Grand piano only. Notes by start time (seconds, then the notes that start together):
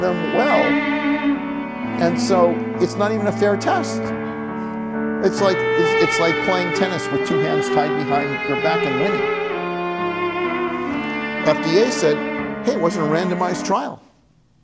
0.00 D2
0.42 F#3
0.87 D4
1.35 F#3
1.83 A2
2.28 A3
2.74 A1
3.17 G3
3.62 A3 C#4
4.05 D2
4.48 F#3
4.93 A3 D4
5.38 B1
5.83 G3
6.29 D4
6.75 G3
7.21 B2
7.66 B3
8.11 C#2
8.57 F3
9.06 C#4
9.52 F3
9.98 G#2
10.44 B3
10.90 D2
11.38 F#3
11.85 A3 C#4
12.38 C#2
12.91 F3
13.46 B3 D4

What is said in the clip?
them well. And so it's not even a fair test. It's like, it's, it's like playing tennis with two hands tied behind your back and winning. FDA said, hey, it wasn't a randomized trial.